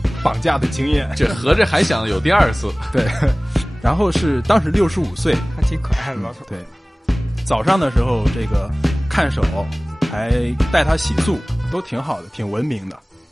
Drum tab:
CC |----------------|----------------|--------x-------|----------------|
HH |x-x-x-x-x-x-x-x-|x-x-x-x-x-x-x-x-|x-x-x-x---------|x-x-x-x-x-x-x-x-|
SD |o---o---o---o---|o---o---o---o---|o---o-----------|o---o---oo--o---|
BD |o-----o-o-o-----|o-----o-o-o-----|o-----o-o-------|o-----o-o-o-----|

CC |----------------|
HH |x-x-x-x-x-x-x-x-|
SD |o---o---o---o---|
BD |o-----o-o-o-----|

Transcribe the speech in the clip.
绑架的经验，这合着还想有第二次？对。然后是当时六十五岁，还挺可爱的老头。对，早上的时候这个看守还带他洗漱，都挺好的，挺文明的。